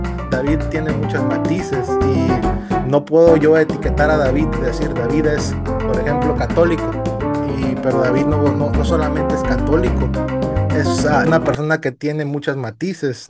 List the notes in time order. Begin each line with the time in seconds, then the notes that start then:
Already playing: B1 F3 F4 F5
0.04 high bongo, high conga, high timbale, maracas
0.18 D4 D5 D6, high bongo, high conga, high timbale, maracas
0.32 A3 A4 A5, high bongo, high conga, low timbale, maracas
0.47 A#1 D3 D4 D5, high bongo, high timbale, maracas
0.60 high bongo, high conga, maracas
0.74 A#1 F3 F4 F5, high bongo, high conga, high timbale, maracas
0.89 A1, high bongo, low bongo, high conga, high timbale, low timbale, maracas
1.03 G3 G4 G5, high conga, high timbale, maracas
1.17 C3 C4 D4 C5, high bongo, high conga, maracas
1.31 E3 E4 E5, high conga, high timbale, maracas
1.45 high bongo, high conga, low timbale, maracas
1.59 E2 G3 G4 G5, high conga, high timbale, maracas
1.73 F#4, high bongo, high conga, low conga, high timbale, maracas
1.87 C3 C4 G4 C5, high conga, maracas
2.01 F#2, high bongo, low bongo, high conga, high timbale, low timbale, maracas
2.15 E3 E4 E5, high conga, maracas
2.28 F#1 E4 F#4 A4, low bongo, high conga, high timbale, maracas
2.43 F#1 E4 F#4 A4, low bongo, high conga, high timbale, maracas
2.71 F#1 E4 F#4 A4, low bongo, high conga, high timbale, maracas
3.27 G1 D4 F4 G4, low bongo, high conga, high timbale, maracas
3.41 C3 C4 C5, high bongo, high conga, maracas
3.55 high conga, high timbale, maracas
3.69 D#3 G#3 D#4 G4, high bongo, high conga, low timbale, maracas
3.83 C2 F#3, high conga, high timbale, maracas
3.97 C3 G3 C4 C5, high bongo, high conga, low conga, high timbale, maracas
4.12 C3 G#3 C4 C5, high conga, low conga, maracas
4.25 G1 F3, high bongo, low bongo, high conga, high timbale, low timbale, maracas
4.40 A#2 D#3 A#3 A#4, high conga, maracas
4.53 E3, high bongo, high conga, high timbale, maracas
4.68 D3 D4 F4, high bongo, high conga, high timbale, maracas
4.82 high bongo, high conga, low timbale, maracas
4.96 F#1 A#2 A#3 A#4, high bongo, high timbale, maracas
5.10 high bongo, high conga, maracas
5.24 A#2 A#3 A#4, high bongo, high conga, high timbale, maracas
5.38 F1 C#3 C#4 E4, high bongo, low bongo, high conga, high timbale, low timbale, maracas
5.52 high timbale, maracas
5.66 A2 A3 C4 A4, high bongo, high conga, maracas
5.80 A3, high conga, high timbale, maracas
5.94 C3 C4 E4, high bongo, high conga, low timbale, maracas
6.08 C2 B3, high conga, high timbale, maracas
6.22 A2 A3 A4, high bongo, high conga, low conga, high timbale, maracas
6.36 A2 A3 A4, high conga, low conga, maracas
6.50 A1, high bongo, low bongo, high conga, high timbale, low timbale, maracas
6.64 A2 A3 A4, high conga, maracas
6.78 E4, high bongo, high conga, high timbale, maracas
6.92 C3 C4 E4, high bongo, high conga, high timbale, maracas
7.06 high bongo, high conga, low timbale, maracas
7.20 D2 A2 A3 D4 A4, high bongo, high timbale, maracas
7.34 high bongo, high conga, maracas
7.48 A2 A3 A4, high bongo, high conga, high timbale, maracas
7.62 G1 C3 C4 D4, high bongo, low bongo, high conga, low timbale, maracas
7.77 low timbale, maracas
7.90 A#2 A#3 F4 A#4, high bongo, high conga, maracas
8.04 D4, high conga, high timbale, maracas
8.17 D3 D4 F4, high bongo, high conga, low timbale, maracas
8.31 G2 D4, high conga, high timbale, maracas
8.46 A#2 A#3 A#4, high bongo, high conga, low conga, high timbale, maracas
8.60 A#2 A#3 A#4, high conga, low conga, maracas
8.73 D2, high bongo, low bongo, high conga, high timbale, low timbale, maracas
8.88 C3 C4 C5, high conga, maracas
9.02 D4, high bongo, high conga, high timbale, maracas
9.16 F3 C4 F4 G#4, high bongo, high conga, high timbale, maracas
9.30 high bongo, high conga, low timbale, maracas
9.43 G1 B2 B3 B4, high timbale, maracas
9.58 D4, high bongo, high conga, maracas
9.72 B2 B3 D#4 B4, high bongo, high conga, high timbale, maracas
9.86 C2 D3 D4 F4, high bongo, low bongo, high conga, high timbale, low timbale, maracas
10.00 high conga, high timbale, maracas
10.14 C3 C4 D#4 C5, high bongo, high conga, maracas
10.29 C4, high conga, high timbale, maracas
10.42 D#3 D#4 G4, high bongo, high conga, low timbale, maracas
10.56 G2, high conga, high timbale, maracas
10.70 C3 C4 D#4 C5, high bongo, high conga, low conga, high timbale, maracas
10.85 C3 C4 F4 C5, high conga, low conga, maracas
10.98 B1, high bongo, low bongo, high conga, high timbale, low timbale, maracas
11.12 B2 B3 B4, high conga, maracas
11.26 high bongo, high conga, high timbale, maracas
11.40 D#3 D#4 F#4, high bongo, high conga, maracas
11.45 high timbale